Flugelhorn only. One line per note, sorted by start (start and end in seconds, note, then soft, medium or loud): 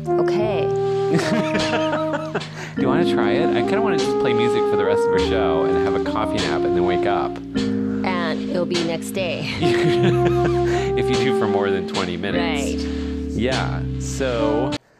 0.07 0.48 F4 medium
0.46 1.23 G4 medium
1.22 2.40 D#4 medium
2.84 3.65 F4 medium
3.64 4.06 G4 medium
4.04 4.86 G#4 medium
4.85 5.27 A#4 medium
5.25 6.01 G4 medium
6.05 6.38 D#4 medium
6.44 7.36 F4 medium
9.62 10.79 F4 medium
10.78 11.95 G4 medium
14.40 14.77 D4 medium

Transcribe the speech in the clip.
Okay. Do you want to try it? I kind of want to just play music for the rest of our show and have a coffee nap and then wake up. And it'll be next day. If you do for more than 20 minutes. right. Yeah. So,